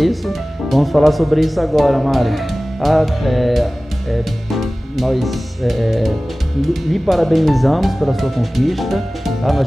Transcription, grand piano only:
0.24 0.35 D5 medium
0.37 0.70 E5 medium
0.59 0.70 A#3 medium
0.59 0.70 D4 medium
0.59 0.71 E4 medium
0.59 0.71 G4 medium
0.85 0.95 E5 medium
0.94 1.05 C4 medium
0.94 1.06 C#4 medium
0.94 1.06 F4 medium
0.94 1.06 G4 medium
0.94 1.63 F5 medium
1.78 2.78 C4 medium
1.78 2.78 E4 medium
1.78 2.78 F4 medium
1.78 2.79 A4 medium
1.78 2.12 A5 medium
2.16 2.37 F5 medium
2.39 3.05 E5 medium
3.10 3.76 D5 medium
3.21 3.42 A#3 medium
3.21 3.42 C4 medium
3.21 3.43 F4 soft
3.21 3.43 A4 medium
4.50 4.62 A3 medium
4.50 4.62 C4 medium
4.50 4.62 E4 medium
4.50 4.63 G4 medium
5.21 5.33 A3 medium
5.21 5.33 C4 medium
5.21 5.33 E4 medium
5.21 5.34 G4 medium
6.05 7.05 B3 medium
6.05 7.05 D4 medium
6.05 7.06 F4 medium
6.05 7.06 G#4 medium
7.48 7.81 A5 medium
7.83 8.08 G5 medium
8.07 8.20 F5 medium
8.18 8.52 E5 medium
8.78 8.89 A#3 medium
8.78 8.90 C4 medium
8.78 8.90 F4 medium
8.78 8.90 A4 medium
8.78 8.91 G5 medium
8.91 9.25 F5 medium
9.25 9.47 A#3 medium
9.25 9.47 C4 medium
9.25 9.48 F4 medium
9.25 9.48 A4 medium
9.25 9.31 F5 medium
9.50 9.62 G5 medium

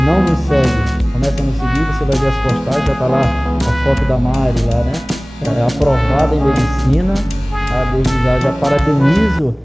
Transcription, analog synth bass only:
0.00 0.23 C#2 medium
0.28 0.98 C#2 medium
1.01 2.46 G#1 medium
3.24 3.94 C#2 medium
3.98 4.69 G#1 medium
4.72 4.90 C#2 medium
5.82 6.15 B1 medium
6.20 6.91 B1 medium
6.93 8.38 F#1 medium
9.16 9.39 D2 medium

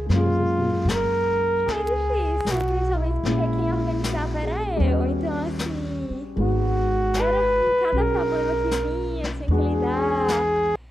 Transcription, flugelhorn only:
0.15 0.91 F4 medium
0.89 0.94 A4 medium
0.89 1.74 A#4 loud
1.72 2.53 G#4 medium
2.51 2.96 F#4 medium
2.95 3.05 D#4 soft
3.04 4.58 E4 medium
6.41 7.22 F#4 medium
7.20 8.01 B4 loud
7.99 9.26 A#4 medium
9.53 10.76 G#4 loud

